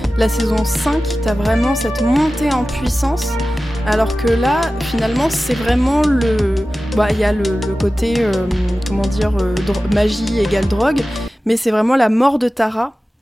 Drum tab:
HH |xxxxxxxxxxxxxxxx|xxxxxxxxxxxxxxxx|xxxxxxxxxxxxxxxx|xxxxxxxxxxxxxxxx|
SD |----o-------o---|---oo---oo-ooooo|o--o--o-o-----o-|o-----o-o--o--o-|
BD |o-------o-------|o-------o-------|o---o---o---o---|o---o---o---o---|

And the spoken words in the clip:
la saison 5, t'as vraiment cette montée en puissance, alors que là, finalement, c'est vraiment le... Bah, il y a le, le côté, euh, comment dire, magie égale drogue, mais c'est vraiment la mort de Tara